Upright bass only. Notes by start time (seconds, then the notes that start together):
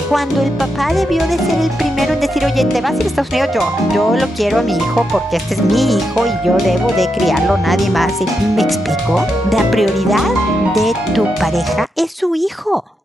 0.00 D#2
0.30 A#1
0.59 B1
0.88 D#2
0.99 C#2
1.08 A#1
1.19 C2
1.49 A#1
1.79 F#1
2.09 G#1
2.39 A#1
2.69 C2
2.88 muted upright bass stroke
2.99 D#2
3.29 F2
3.58 F#2
3.89 G#2
4.19 D#2
4.49 C2
4.79 A#1
5.09 F1
5.39 A1
5.69 A#1
5.99 C2
6.29 G#1
6.58 A#1
6.89 C#2
7.19 E2
7.48 F#2
7.78 A#2
7.96 muted upright bass stroke
8.08 B2
8.37 G#2
8.68 F#2
8.98 A#1
9.27 C2
9.57 A#1
9.75 muted upright bass stroke
9.87 C#2
10.18 C2
10.47 F1
10.77 G#1
11.07 C2
11.24 muted upright bass stroke
11.36 C#2
11.66 D#2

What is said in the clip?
Cuando el papá debió de ser el primero en decir, oye, te vas a ir a Estados Unidos, yo, yo lo quiero a mi hijo porque este es mi hijo y yo debo de criarlo, nadie más. ¿Me explicó? La prioridad de tu pareja es su hijo.